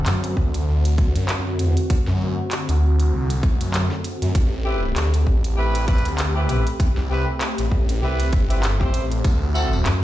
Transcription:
0.00 4.31 D3 medium
0.00 10.03 A3 medium
0.00 4.31 C4 medium
0.00 4.31 F#4 medium
0.06 0.35 F#2 loud
0.06 clap loud
0.06 closed hi-hat medium
0.24 closed hi-hat medium
0.37 0.65 D2 medium
0.37 kick medium
0.54 closed hi-hat soft
0.68 1.13 D2 loud
0.85 closed hi-hat medium
0.98 kick loud
0.98 closed hi-hat soft
1.16 1.57 F#2 medium
1.16 closed hi-hat medium
1.29 clap loud
1.29 closed hi-hat medium
1.57 1.74 F2 medium
1.57 closed hi-hat medium
1.77 closed hi-hat soft
1.90 kick loud
1.90 closed hi-hat medium
2.07 2.18 F#2 medium
2.07 snare soft
2.20 2.35 F#2 medium
2.51 clap loud
2.51 closed hi-hat medium
2.69 3.10 D2 medium
2.69 closed hi-hat medium
3.00 closed hi-hat soft
3.13 3.58 C2 loud
3.30 closed hi-hat medium
3.43 kick loud
3.43 closed hi-hat soft
3.61 3.89 F#2 medium
3.61 closed hi-hat medium
3.74 clap loud
3.74 closed hi-hat medium
3.91 snare soft
4.04 closed hi-hat medium
4.22 4.33 F#2 medium
4.22 closed hi-hat medium
4.35 4.94 A1 medium
4.35 10.03 C4 medium
4.35 9.21 G4 medium
4.35 kick loud
4.35 closed hi-hat medium
4.65 4.83 C4 medium
4.65 4.83 E4 medium
4.65 4.83 G4 medium
4.65 4.83 B4 medium
4.96 5.25 D2 medium
4.96 clap loud
4.96 closed hi-hat medium
5.14 closed hi-hat soft
5.27 5.55 A1 medium
5.27 kick medium
5.44 closed hi-hat medium
5.57 6.03 A1 loud
5.57 5.85 C4 medium
5.57 5.85 E4 medium
5.57 5.85 G4 medium
5.57 5.85 B4 medium
5.75 closed hi-hat medium
5.88 6.05 C4 medium
5.88 6.05 E4 medium
5.88 6.05 G4 medium
5.88 6.05 B4 loud
5.88 kick loud
5.88 closed hi-hat soft
5.98 closed hi-hat soft
6.05 6.64 D2 medium
6.05 closed hi-hat medium
6.08 closed hi-hat soft
6.18 clap loud
6.18 closed hi-hat medium
6.36 6.47 C4 medium
6.36 6.47 E4 medium
6.36 6.47 G4 medium
6.36 6.47 B4 medium
6.49 6.66 C4 medium
6.49 6.66 E4 medium
6.49 6.66 G4 medium
6.49 6.66 B4 medium
6.49 closed hi-hat medium
6.67 closed hi-hat soft
6.80 kick loud
6.80 closed hi-hat medium
6.97 7.08 C2 medium
6.97 snare soft
7.10 7.25 C2 medium
7.10 7.27 C4 medium
7.10 7.27 E4 medium
7.10 7.27 G4 medium
7.10 7.27 B4 medium
7.41 clap loud
7.41 closed hi-hat medium
7.58 8.00 A1 loud
7.58 closed hi-hat medium
7.72 kick medium
7.89 closed hi-hat soft
8.02 8.31 C2 medium
8.02 8.27 C4 medium
8.02 8.27 E4 medium
8.02 8.27 G4 medium
8.02 8.27 B4 medium
8.20 closed hi-hat medium
8.33 8.92 G1 loud
8.33 kick loud
8.33 closed hi-hat soft
8.50 8.63 C4 medium
8.50 8.63 E4 medium
8.50 8.63 G4 medium
8.50 8.63 B4 medium
8.50 closed hi-hat medium
8.63 clap loud
8.63 closed hi-hat medium
8.81 9.04 C4 medium
8.81 9.04 E4 medium
8.81 9.04 G4 medium
8.81 9.04 C5 medium
8.81 kick medium
8.81 snare soft
8.93 9.22 A1 medium
8.93 closed hi-hat medium
9.12 closed hi-hat soft
9.24 9.84 D2 loud
9.24 10.03 D3 medium
9.24 10.03 F#4 medium
9.24 kick loud
9.24 closed hi-hat medium
9.24 tambourine soft
9.55 9.72 C4 medium
9.55 9.72 E4 medium
9.55 9.72 F#4 medium
9.55 9.72 A4 medium
9.55 tambourine medium
9.73 tambourine medium
9.86 10.03 F#2 medium
9.86 clap loud
9.86 closed hi-hat medium
9.86 tambourine soft

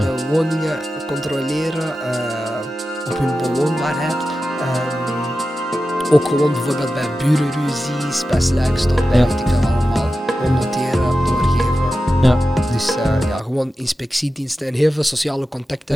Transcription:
0.00 3.11 G#3 medium
0.00 13.40 D#4 medium
0.00 4.95 F4 medium
0.00 13.40 C5 medium
0.00 8.35 F6 medium
0.00 shaker soft
0.18 shaker medium
0.35 shaker soft
0.51 shaker soft
0.67 shaker soft
0.84 shaker medium
1.00 shaker soft
1.16 shaker soft
1.33 shaker soft
1.49 shaker medium
1.65 shaker soft
1.75 shaker soft
1.81 shaker soft
1.86 shaker soft
2.13 shaker medium
2.30 shaker soft
2.46 shaker soft
2.63 shaker soft
2.79 shaker medium
2.95 shaker soft
3.00 shaker soft
3.06 shaker soft
3.10 5.44 F2 medium
3.10 13.40 F3 medium
3.10 3.56 G5 medium
3.10 shaker soft
3.23 10.42 A#3 medium
3.28 shaker soft
3.44 5.07 A#3 medium
3.44 shaker medium
3.55 shaker medium
3.60 3.79 G#5 medium
3.60 shaker soft
3.66 shaker soft
3.76 4.42 F4 medium
3.76 4.43 A#5 medium
3.76 shaker soft
3.94 shaker soft
4.09 4.74 C4 medium
4.09 shaker medium
4.26 shaker soft
4.42 6.36 F4 medium
4.42 7.68 C6 loud
4.42 shaker soft
4.49 8.33 G4 medium
4.58 shaker soft
4.75 5.39 C4 medium
4.75 shaker medium
4.91 shaker soft
5.07 6.04 A#3 medium
5.07 shaker soft
5.24 shaker soft
5.39 6.69 C4 medium
5.39 shaker medium
5.57 shaker soft
5.72 8.06 F2 medium
5.72 shaker soft
5.89 shaker soft
6.05 7.67 A#3 medium
6.05 shaker medium
6.22 shaker soft
6.38 7.02 F4 medium
6.38 shaker soft
6.55 shaker soft
6.69 7.35 C4 medium
6.69 shaker medium
6.87 shaker soft
7.02 8.54 F4 medium
7.02 shaker soft
7.19 shaker soft
7.35 7.99 C4 medium
7.35 shaker medium
7.52 shaker soft
7.67 9.60 A#3 medium
7.67 shaker soft
7.85 shaker soft
7.99 8.97 C4 medium
7.99 shaker medium
8.17 shaker soft
8.32 8.74 F1 medium
8.32 10.66 F2 medium
8.32 kick loud
8.32 shaker soft
8.49 shaker soft
8.65 9.29 G#3 medium
8.65 shaker medium
8.81 9.23 F1 medium
8.81 shaker soft
8.98 9.62 C4 medium
8.98 9.60 G#5 medium
8.98 cross-stick loud
8.98 shaker soft
9.15 shaker soft
9.30 9.95 G#3 medium
9.30 kick medium
9.30 shaker medium
9.46 9.88 F1 medium
9.46 shaker soft
9.49 shaker soft
9.52 shaker soft
9.54 shaker soft
9.56 shaker soft
9.59 13.40 G#4 medium
9.59 shaker soft
9.61 10.28 C4 medium
9.61 10.95 G#5 medium
9.61 kick loud
9.61 shaker soft
9.64 shaker soft
9.80 shaker soft
9.96 10.07 D#2 medium
9.96 10.60 G#3 medium
9.96 kick loud
9.96 shaker medium
10.13 shaker soft
10.28 11.58 C4 medium
10.28 cross-stick loud
10.28 shaker soft
10.44 10.56 F1 medium
10.44 shaker soft
10.61 11.25 G#3 medium
10.61 shaker medium
10.78 shaker soft
10.93 11.35 F1 loud
10.93 13.27 F2 medium
10.93 11.94 C6 loud
10.93 kick loud
10.93 shaker soft
11.11 shaker soft
11.26 11.91 G#3 medium
11.26 shaker medium
11.41 11.83 F1 medium
11.41 shaker soft
11.59 12.24 C4 medium
11.59 cross-stick loud
11.59 shaker soft
11.76 shaker soft
11.92 12.56 G#3 medium
11.92 12.24 A#5 loud
11.92 shaker medium
12.07 12.49 F1 medium
12.07 shaker soft
12.24 12.89 C4 medium
12.24 13.18 G#5 medium
12.24 kick medium
12.24 shaker soft
12.41 shaker soft
12.57 12.68 D#2 medium
12.57 13.21 G#3 medium
12.57 kick loud
12.57 shaker soft
12.63 shaker soft
12.67 shaker medium
12.73 shaker soft
12.89 13.40 C4 medium
12.89 cross-stick loud
12.89 shaker soft
13.05 13.17 F1 loud
13.05 shaker soft
13.22 13.40 G#3 medium
13.22 kick loud
13.22 shaker medium

